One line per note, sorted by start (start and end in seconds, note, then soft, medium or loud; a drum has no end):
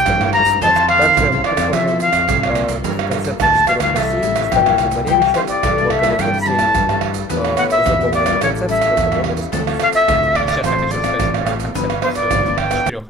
0.00 0.14 G3 medium
0.00 0.14 A#3 medium
0.00 0.15 E4 medium
0.00 0.61 D5 loud
0.00 0.29 G5 loud
0.05 0.41 G2 loud
0.05 0.59 G2 medium
0.05 pandeiro medium
0.05 tamborim medium
0.05 shaker medium
0.05 surdo loud
0.21 0.58 G3 medium
0.21 0.58 A#3 medium
0.21 0.58 E4 medium
0.21 pandeiro soft
0.21 tamborim medium
0.21 shaker soft
0.32 0.59 A#5 loud
0.32 pandeiro medium
0.32 tamborim medium
0.46 0.58 G2 medium
0.46 pandeiro medium
0.46 shaker medium
0.46 surdo soft
0.61 1.09 F2 medium
0.61 1.15 F3 medium
0.61 0.88 C4 medium
0.61 0.88 E4 medium
0.61 0.88 A4 medium
0.61 2.91 C5 loud
0.61 0.88 A5 medium
0.61 pandeiro medium
0.61 shaker medium
0.61 surdo medium
0.76 pandeiro soft
0.76 tamborim medium
0.76 shaker soft
0.88 1.41 F5 loud
0.88 pandeiro medium
0.88 tamborim medium
1.02 1.26 C4 medium
1.02 1.26 E4 medium
1.02 1.26 A4 medium
1.02 pandeiro medium
1.02 shaker medium
1.02 surdo soft
1.17 1.41 C2 medium
1.17 1.71 C3 medium
1.17 pandeiro medium
1.17 tamborim medium
1.17 shaker medium
1.17 surdo loud
1.32 1.55 C4 medium
1.32 1.55 E4 medium
1.32 1.56 A4 medium
1.32 pandeiro soft
1.32 shaker soft
1.44 1.75 D5 medium
1.44 pandeiro medium
1.44 tamborim medium
1.57 1.70 F2 loud
1.57 1.82 C4 medium
1.57 1.82 E4 medium
1.57 1.82 A4 medium
1.57 pandeiro medium
1.57 tamborim medium
1.57 shaker medium
1.57 surdo soft
1.73 2.08 F3 loud
1.73 2.26 F3 medium
1.73 2.00 E5 medium
1.73 pandeiro medium
1.73 tamborim medium
1.73 shaker medium
1.73 surdo medium
1.87 2.25 C4 medium
1.87 2.25 E4 medium
1.87 2.25 A4 medium
1.87 pandeiro soft
1.87 shaker soft
2.00 2.53 F5 medium
2.00 pandeiro medium
2.00 shaker medium
2.13 2.25 F2 medium
2.13 pandeiro medium
2.13 tamborim medium
2.13 shaker medium
2.13 surdo soft
2.29 2.64 C2 loud
2.29 2.82 C3 medium
2.29 2.66 C4 medium
2.29 2.67 E4 medium
2.29 2.67 A4 medium
2.29 pandeiro medium
2.29 tamborim medium
2.29 shaker medium
2.29 surdo loud
2.43 pandeiro soft
2.43 tamborim medium
2.43 shaker soft
2.55 pandeiro medium
2.55 tamborim medium
2.55 shaker medium
2.68 2.81 C2 medium
2.68 3.10 A#3 medium
2.68 3.10 F4 medium
2.68 pandeiro medium
2.68 shaker medium
2.68 surdo soft
2.84 3.32 G2 medium
2.84 3.38 G3 medium
2.84 3.96 A#4 medium
2.84 pandeiro medium
2.84 shaker medium
2.84 surdo medium
2.99 pandeiro soft
2.99 tamborim medium
2.99 shaker soft
3.11 3.38 A#3 medium
3.11 3.38 F4 medium
3.11 3.38 A4 medium
3.11 pandeiro medium
3.11 tamborim medium
3.11 shaker medium
3.24 pandeiro medium
3.24 shaker medium
3.24 surdo soft
3.40 3.64 D2 medium
3.40 3.93 D3 medium
3.40 3.67 A5 loud
3.40 pandeiro medium
3.40 tamborim medium
3.40 shaker medium
3.40 surdo loud
3.55 3.78 A#3 medium
3.55 3.78 F4 medium
3.55 3.78 A4 medium
3.55 pandeiro soft
3.55 shaker soft
3.67 3.73 F5 medium
3.67 pandeiro medium
3.67 tamborim medium
3.67 shaker medium
3.80 3.93 D2 medium
3.80 4.18 G3 medium
3.80 4.19 A#3 medium
3.80 4.19 E4 medium
3.80 3.98 F5 medium
3.80 pandeiro medium
3.80 tamborim medium
3.80 shaker medium
3.80 surdo soft
3.95 4.20 C2 loud
3.95 4.49 C3 medium
3.95 4.51 A4 medium
3.95 4.80 E5 medium
3.95 pandeiro medium
3.95 tamborim medium
3.95 shaker medium
3.95 surdo medium
4.10 pandeiro soft
4.10 shaker soft
4.22 4.49 A1 medium
4.22 4.61 G3 medium
4.22 4.61 A#3 medium
4.22 4.61 E4 medium
4.22 pandeiro medium
4.22 shaker medium
4.36 pandeiro medium
4.36 tamborim medium
4.36 shaker medium
4.36 surdo soft
4.51 4.77 A#1 medium
4.51 5.05 G2 medium
4.51 5.04 G4 medium
4.51 pandeiro medium
4.51 tamborim medium
4.51 shaker medium
4.51 surdo loud
4.66 5.03 G3 medium
4.66 5.04 A#3 medium
4.66 5.04 E4 medium
4.66 pandeiro soft
4.66 tamborim medium
4.66 shaker soft
4.78 5.04 C2 medium
4.78 pandeiro medium
4.78 tamborim medium
4.78 shaker medium
4.91 pandeiro medium
4.91 shaker medium
4.91 surdo soft
5.07 5.31 C2 medium
5.07 5.61 C3 medium
5.07 5.31 G3 medium
5.07 5.31 A3 medium
5.07 5.31 E4 medium
5.07 5.63 G4 medium
5.07 pandeiro medium
5.07 shaker medium
5.07 surdo medium
5.22 pandeiro soft
5.22 tamborim medium
5.22 shaker soft
5.34 5.72 G3 soft
5.34 5.73 A3 soft
5.34 5.73 E4 medium
5.34 5.41 C5 medium
5.34 pandeiro medium
5.34 tamborim medium
5.34 shaker medium
5.47 5.93 D5 medium
5.47 pandeiro medium
5.47 shaker medium
5.47 surdo soft
5.63 6.11 C2 medium
5.63 6.16 G2 medium
5.63 7.36 A4 medium
5.63 pandeiro medium
5.63 tamborim medium
5.63 shaker medium
5.63 surdo loud
5.78 6.01 G3 medium
5.78 6.01 A3 medium
5.78 6.01 E4 medium
5.78 pandeiro soft
5.78 shaker soft
5.90 6.22 E5 medium
5.90 pandeiro medium
5.90 tamborim medium
5.90 surdo soft
6.03 6.14 G3 medium
6.03 6.14 A3 medium
6.03 6.14 E4 medium
6.03 pandeiro medium
6.03 tamborim medium
6.03 shaker medium
6.03 surdo soft
6.19 6.66 G2 loud
6.19 6.72 C3 medium
6.19 6.42 G3 medium
6.19 6.43 A3 medium
6.19 6.43 E4 medium
6.19 6.40 G5 medium
6.19 pandeiro medium
6.19 tamborim medium
6.19 shaker medium
6.19 surdo medium
6.34 pandeiro soft
6.34 shaker soft
6.40 6.48 B5 medium
6.46 6.84 G3 medium
6.46 6.84 A3 medium
6.46 6.84 E4 medium
6.46 7.02 A5 loud
6.46 pandeiro medium
6.59 pandeiro medium
6.59 tamborim medium
6.59 shaker medium
6.59 surdo soft
6.75 7.28 G2 medium
6.75 7.22 G2 medium
6.75 pandeiro medium
6.75 tamborim medium
6.75 shaker medium
6.75 surdo loud
6.89 7.26 G3 medium
6.89 7.26 A3 medium
6.89 7.27 E4 medium
6.89 pandeiro soft
6.89 tamborim medium
6.89 shaker soft
7.01 pandeiro medium
7.01 tamborim medium
7.14 pandeiro medium
7.14 shaker medium
7.14 surdo soft
7.29 7.54 E2 medium
7.29 7.83 E3 medium
7.29 7.54 B3 medium
7.29 7.54 D4 medium
7.29 7.54 G4 medium
7.29 8.45 B4 loud
7.29 pandeiro medium
7.29 shaker medium
7.29 surdo medium
7.45 pandeiro soft
7.45 tamborim medium
7.45 shaker soft
7.57 7.95 B3 medium
7.57 7.95 D4 medium
7.57 7.96 G4 medium
7.57 7.63 F#5 medium
7.57 pandeiro medium
7.57 tamborim medium
7.57 shaker medium
7.70 8.10 E5 loud
7.70 pandeiro medium
7.70 shaker medium
7.70 surdo soft
7.86 8.33 E2 medium
7.86 8.39 B2 medium
7.86 pandeiro medium
7.86 tamborim medium
7.86 shaker medium
7.86 surdo loud
8.00 8.24 B3 medium
8.00 8.24 D4 medium
8.00 8.24 G4 medium
8.00 pandeiro soft
8.00 shaker soft
8.13 8.40 D5 medium
8.13 pandeiro medium
8.13 tamborim medium
8.13 shaker medium
8.13 surdo soft
8.26 8.64 G3 medium
8.26 8.65 C#4 medium
8.26 8.65 E4 medium
8.26 pandeiro medium
8.26 tamborim medium
8.26 shaker medium
8.26 surdo soft
8.41 8.89 A1 medium
8.41 8.95 A2 medium
8.41 9.51 A4 medium
8.41 8.48 C#5 medium
8.41 pandeiro medium
8.41 tamborim medium
8.41 shaker medium
8.41 surdo medium
8.56 pandeiro soft
8.56 shaker soft
8.68 8.95 G3 medium
8.68 8.95 C#4 medium
8.68 8.96 E4 medium
8.68 9.21 E5 medium
8.68 pandeiro medium
8.68 shaker medium
8.81 pandeiro medium
8.81 tamborim medium
8.81 shaker medium
8.81 surdo soft
8.97 9.45 E2 medium
8.97 9.50 E3 medium
8.97 pandeiro medium
8.97 tamborim medium
8.97 shaker medium
8.97 surdo loud
9.12 9.49 G3 medium
9.12 9.49 C#4 medium
9.12 9.49 E4 medium
9.12 pandeiro soft
9.12 tamborim medium
9.12 shaker soft
9.24 pandeiro medium
9.24 tamborim medium
9.37 pandeiro medium
9.37 shaker medium
9.37 surdo soft
9.52 9.76 D2 loud
9.52 10.06 D3 medium
9.52 9.61 A3 medium
9.52 9.62 C4 medium
9.52 9.62 F4 medium
9.52 11.81 A4 medium
9.52 pandeiro medium
9.52 shaker medium
9.52 surdo medium
9.67 10.04 A3 medium
9.67 10.05 C4 medium
9.67 10.05 F4 medium
9.67 pandeiro soft
9.67 tamborim medium
9.67 shaker soft
9.80 9.88 F5 loud
9.80 pandeiro medium
9.80 tamborim medium
9.80 shaker medium
9.93 10.37 E5 loud
9.93 pandeiro medium
9.93 shaker medium
9.93 surdo soft
10.08 10.56 D2 medium
10.08 10.61 A2 medium
10.08 10.44 A3 medium
10.08 10.44 C4 medium
10.08 10.44 F4 medium
10.08 pandeiro medium
10.08 tamborim medium
10.08 shaker medium
10.08 surdo loud
10.23 pandeiro soft
10.23 shaker soft
10.35 10.64 D5 medium
10.35 pandeiro medium
10.35 tamborim medium
10.35 surdo soft
10.48 pandeiro medium
10.48 tamborim medium
10.48 shaker medium
10.48 surdo soft
10.64 11.11 A1 medium
10.64 11.17 D3 medium
10.64 10.87 A3 medium
10.64 10.87 C4 medium
10.64 10.88 F4 medium
10.64 10.92 C5 medium
10.64 pandeiro medium
10.64 tamborim medium
10.64 shaker medium
10.64 surdo medium
10.78 pandeiro soft
10.78 shaker soft
10.91 11.01 A3 medium
10.91 11.01 C4 medium
10.91 11.01 F4 medium
10.91 11.47 D5 medium
10.91 pandeiro medium
10.91 shaker medium
11.03 11.42 A3 medium
11.03 11.42 C4 medium
11.03 11.42 F4 medium
11.03 pandeiro medium
11.03 tamborim medium
11.03 shaker medium
11.03 surdo soft
11.19 11.67 A1 medium
11.19 11.72 A2 medium
11.19 pandeiro medium
11.19 tamborim medium
11.19 shaker medium
11.19 surdo loud
11.34 pandeiro soft
11.34 tamborim medium
11.34 shaker soft
11.46 11.72 A3 medium
11.46 11.72 C4 medium
11.46 11.73 F4 medium
11.46 pandeiro medium
11.46 tamborim medium
11.46 shaker medium
11.60 pandeiro medium
11.60 shaker medium
11.60 surdo soft
11.74 11.99 G1 medium
11.74 12.27 G2 medium
11.74 11.91 F3 medium
11.74 11.91 B3 medium
11.74 11.91 D4 medium
11.74 12.90 B4 medium
11.74 pandeiro medium
11.74 shaker medium
11.74 surdo medium
11.90 pandeiro soft
11.90 tamborim medium
11.90 shaker soft
12.01 12.39 F3 medium
12.01 12.39 B3 medium
12.01 12.40 D4 medium
12.01 12.08 C5 medium
12.01 pandeiro medium
12.01 tamborim medium
12.15 12.59 D5 medium
12.15 pandeiro medium
12.15 shaker medium
12.15 surdo soft
12.30 12.78 G1 loud
12.30 12.83 D3 medium
12.30 pandeiro medium
12.30 tamborim medium
12.30 shaker medium
12.30 surdo loud
12.45 12.68 F3 medium
12.45 12.68 B3 medium
12.45 12.68 D4 medium
12.45 pandeiro soft
12.45 shaker soft
12.57 12.90 G5 medium
12.57 pandeiro medium
12.57 tamborim medium
12.70 12.80 F3 medium
12.70 12.81 B3 medium
12.70 12.81 D4 medium
12.70 pandeiro medium
12.70 tamborim medium
12.70 shaker medium
12.70 surdo soft
12.85 12.90 D2 medium
12.85 12.90 G2 medium
12.85 12.90 F3 medium
12.85 12.90 B3 medium
12.85 12.90 D4 medium
12.85 pandeiro medium
12.85 tamborim medium
12.85 shaker medium
12.85 surdo medium